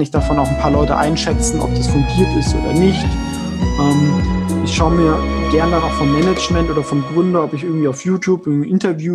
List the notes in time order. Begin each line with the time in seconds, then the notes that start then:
0.16 C#2 C#3 G#3 B3 C#4 E4 E5, kick
0.45 shaker
0.59 mid tom
0.74 B3, kick
1.02 F#5, shaker
1.31 B1 A#3 A#4, kick
1.60 B3, shaker
1.88 G#5, kick, mid tom
2.04 mid tom
2.18 D#4, shaker
2.46 D#2 F#3 C#4 D#4 F#5, kick
2.76 shaker
2.90 mid tom
3.04 C#4 A#5, kick
3.33 shaker
3.62 F#2 B3 C#4 E4 G#4 B4 B5, kick
3.91 C#4, shaker
4.20 kick
4.49 E4, shaker
4.78 C#2 C#3 C#4 E4 B4 D#5 C#6, kick
4.82 E4
4.86 G#4 C#5
6.22 snare
6.36 snare
6.51 kick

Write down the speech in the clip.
ich davon auch ein paar Leute einschätzen, ob das fundiert ist oder nicht. Ähm, ich schaue mir gern dann auch vom Management oder vom Gründer, ob ich irgendwie auf YouTube ein Interview